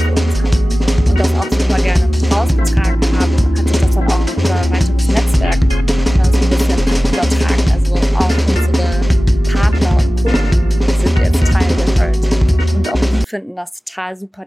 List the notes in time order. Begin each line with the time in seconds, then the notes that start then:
Already playing: A#3 B3 F#4 G#4
0.00 D#2
0.17 snare, closed hi-hat, shaker
0.27 snare
0.35 G#1, closed hi-hat, shaker
0.44 snare
0.52 kick, closed hi-hat, shaker
0.70 closed hi-hat, shaker
0.80 snare
0.88 snare, closed hi-hat, shaker
0.98 kick, closed hi-hat
1.06 D#2, kick, closed hi-hat, shaker
1.16 B3 D#4 F#4 A#4, snare
1.24 snare, closed hi-hat, shaker
1.34 snare
1.42 B3 D#4 F#4 A#4, closed hi-hat, shaker
1.51 B1, snare, closed hi-hat
1.60 snare, closed hi-hat, shaker
1.69 snare, closed hi-hat
1.77 G#1, snare, closed hi-hat, shaker
1.87 snare
1.95 D2 C4 D4 E4 F4, kick, closed hi-hat, shaker
2.13 closed hi-hat, open hi-hat
2.23 snare
2.31 snare, closed hi-hat, shaker
2.41 snare
2.49 A1, kick, closed hi-hat, shaker
2.59 F3 A3 C4 E4
2.67 closed hi-hat, shaker
2.77 kick
2.84 A1 F3 A3 C4 E4, closed hi-hat, shaker
3.02 snare, closed hi-hat, shaker
3.13 snare
3.20 D2, snare, closed hi-hat, shaker
3.30 snare
3.38 kick, closed hi-hat, shaker
3.56 closed hi-hat, shaker
3.66 snare
3.74 snare, closed hi-hat, shaker
3.83 kick, closed hi-hat
3.92 A1, shaker
4.01 F3 A3 C4 E4
4.08 snare, closed hi-hat, shaker
4.20 snare
4.27 F3 A3 C4 E4, snare, closed hi-hat, shaker
4.37 F2, snare
4.45 snare, closed hi-hat, shaker
4.55 snare
4.63 D2, closed hi-hat, shaker
4.73 snare
4.81 A#1 A#3 C#4 G#4, kick, closed hi-hat, shaker
4.99 closed hi-hat, open hi-hat
5.09 snare
5.17 snare, closed hi-hat, shaker
5.26 snare
5.34 F1, kick, snare, closed hi-hat, shaker
5.44 C#4 F4 G#4 C5
5.52 closed hi-hat, shaker
5.62 kick
5.70 F1 C#4 F4 G#4 C5, closed hi-hat, shaker
5.88 snare, closed hi-hat, shaker
5.98 snare
6.06 A#1, snare, closed hi-hat, shaker
6.16 kick
6.24 kick, closed hi-hat, shaker
6.33 snare, closed hi-hat
6.41 snare, closed hi-hat, shaker
6.51 snare, closed hi-hat
6.59 snare, closed hi-hat, shaker
6.69 snare, closed hi-hat
6.77 F1, snare, closed hi-hat, shaker
6.87 C#4 F4 G#4 C5, snare, closed hi-hat
6.91 snare, closed hi-hat
6.94 snare, closed hi-hat, shaker
7.04 snare, closed hi-hat
7.13 C#4 F4 G#4 C5, snare, closed hi-hat, shaker
7.23 C#2, snare, closed hi-hat, shaker
7.31 snare, closed hi-hat
7.40 snare, closed hi-hat, shaker
7.48 A#1, snare, closed hi-hat, shaker
7.58 snare, closed hi-hat, shaker
7.66 G1 A3 A#3 F4 G4, kick, closed hi-hat
7.85 closed hi-hat
7.95 snare
8.02 snare, closed hi-hat
8.11 snare
8.20 D2, snare, closed hi-hat
8.29 A#3 D4 F4 A4, snare, closed hi-hat
8.38 snare, closed hi-hat
8.48 snare, closed hi-hat
8.56 D2 A#3 D4 F4 A4, closed hi-hat
8.74 snare, closed hi-hat
8.84 snare
8.92 G1, closed hi-hat
9.01 snare
9.10 kick, closed hi-hat
9.27 kick, closed hi-hat
9.45 closed hi-hat
9.55 snare
9.63 D2, kick, closed hi-hat
9.73 A#3 D4 F4 A4, snare
9.81 snare, closed hi-hat
9.91 kick
9.99 kick, closed hi-hat
10.09 A#1
10.17 closed hi-hat
10.26 A#3 D4 F4 A4, snare
10.34 G1, snare, closed hi-hat
10.44 snare
10.52 G#1 G#3 B3 F#4, kick, closed hi-hat
10.71 closed hi-hat
10.80 snare
10.88 snare, closed hi-hat
10.98 snare
11.06 D#2, snare, closed hi-hat
11.16 B3 D#4 F#4 A#4, kick
11.24 kick, closed hi-hat
11.33 snare, closed hi-hat
11.42 D#2 B3 D#4 F#4 A#4, kick
11.51 kick, closed hi-hat
11.60 snare, closed hi-hat
11.69 snare, closed hi-hat
11.77 G#1, snare, closed hi-hat
11.87 snare, closed hi-hat
11.96 kick, closed hi-hat
12.13 closed hi-hat
12.23 snare
12.31 snare, closed hi-hat
12.41 kick
12.48 D#2, kick, closed hi-hat
12.59 B3 D#4 F#4 A#4, snare
12.67 closed hi-hat
12.84 B3 D#4 F#4 A#4, closed hi-hat
12.94 B1, snare
13.02 snare, closed hi-hat
13.13 snare
13.20 G#1, closed hi-hat